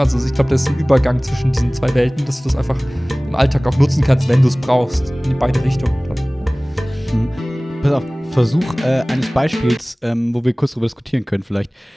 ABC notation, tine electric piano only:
X:1
M:4/4
L:1/8
Q:"Swing 16ths" 1/4=98
K:C
V:1 name="Tine electric piano"
[B,DEG]8 | [CDFA]6- [CDFA] [CDFA] | [CDGA]8 | [B,DEG]8 |]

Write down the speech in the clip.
Also ich glaube, das ist ein Übergang zwischen diesen zwei Welten, dass du das einfach im Alltag auch nutzen kannst, wenn du es brauchst, in beide Richtungen. Dann. Mhm. Pass auf, Versuch äh, eines Beispiels, ähm, wo wir kurz darüber diskutieren können, vielleicht.